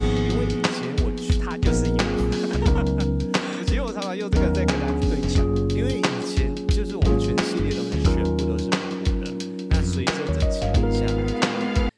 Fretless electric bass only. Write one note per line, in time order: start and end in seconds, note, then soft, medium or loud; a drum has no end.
0.00 0.51 G#1 medium
1.64 2.00 A#1 medium
2.00 2.15 G#1 loud
2.20 2.30 A#1 medium
2.54 2.64 C2 medium
2.67 3.21 C#2 loud
4.34 4.70 D#2 medium
4.70 4.89 C#2 medium
4.89 5.00 D2 medium
5.24 5.34 F1 medium
5.36 5.91 F#1 loud
7.03 7.31 G#1 medium
7.40 muted fretless electric bass stroke soft
7.59 7.70 F#1 medium
7.93 8.06 D2 medium
8.06 8.60 D#2 loud
9.73 10.01 F2 medium
10.09 muted fretless electric bass stroke soft
10.29 10.39 D#2 medium
10.62 10.75 G1 medium
10.75 11.30 G#1 medium